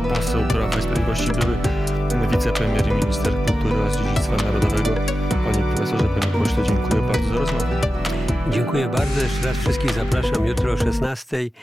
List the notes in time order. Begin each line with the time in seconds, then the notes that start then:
Already playing: E1 E3 B4 D5 E5 E6
0.04 B3 B4
0.15 clap
0.27 B1 B3, closed hi-hat
0.38 G3 G4
0.50 E1 D4 D5, kick, closed hi-hat
0.61 F#3 F#4
0.73 E4, clap, closed hi-hat
0.95 E1 E3 E4, kick, closed hi-hat
1.19 G3 D4 D5, closed hi-hat
1.26 cross-stick, closed hi-hat
1.34 closed hi-hat
1.41 E1 B3, kick, clap, closed hi-hat
1.64 G1 D3 G3 G4 B4 D6, kick, closed hi-hat
1.87 closed hi-hat
2.10 B3, closed hi-hat
2.33 G1 B3 D4 B4, kick
2.56 F#1 D5, clap, closed hi-hat
2.67 G1 G3 G4
2.79 G1 D3, kick, closed hi-hat
2.90 B3 B4
3.02 B1 G3, kick, closed hi-hat
3.25 G1 B3 B4, kick, closed hi-hat
3.47 G1 D3 A#3 A#4 D5 F#5, kick, closed hi-hat
3.71 B3 B4
3.93 F#1 B3, closed hi-hat
4.05 G1 G3 G4
4.16 G1 D4 E5, kick, closed hi-hat
4.28 F#3 F#4
4.39 A#1 D5, clap, closed hi-hat
4.62 G1 D3 E3 E4, kick, closed hi-hat
4.70 closed hi-hat
4.77 closed hi-hat
4.85 G3 D4 D5, closed hi-hat
4.96 cross-stick
5.08 B3 C#5, closed hi-hat
5.31 B1 D3 F#3 F#4, kick, closed hi-hat
5.54 closed hi-hat
5.77 B3, closed hi-hat
5.99 F#2 B3 D4 B4, kick
6.22 D5, clap, closed hi-hat
6.34 A#3 A#4
6.45 B1 D3, kick, closed hi-hat
6.57 B3 B4
6.68 B1 F#3, kick, closed hi-hat
6.91 B2 B3 B4, kick, closed hi-hat
7.14 E1 E3 A#3 A#4 B4 D5 E5 E6, kick, closed hi-hat
7.37 B3 B4
7.48 clap
7.60 B1 B3, closed hi-hat
7.71 G3 G4
7.83 E1 D4 D5, kick, closed hi-hat
7.94 F#3 F#4
8.05 E4, clap, closed hi-hat
8.28 E1 E3 E4, kick, closed hi-hat
8.51 G3 D4 D5
8.74 B3
8.97 G1 G3 G4, kick, closed hi-hat, crash, downlifter
9.20 closed hi-hat
9.43 closed hi-hat
9.66 G1 B3 B4, kick
9.89 F#1, clap, closed hi-hat
10.00 G1 G3 G4
10.12 G1, kick, closed hi-hat
10.23 B3 B4
10.35 B1, kick, closed hi-hat
10.57 G1 B3 B4, kick, closed hi-hat
10.80 G1 A#3 A#4, kick, closed hi-hat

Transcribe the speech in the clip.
poseł Prawa i Sprawiedliwości, były wicepremier i minister kultury oraz dziedzictwa narodowego. Panie profesorze, panie pośle, dziękuję bardzo za rozmowę. Dziękuję bardzo. Jeszcze raz wszystkich zapraszam jutro o 16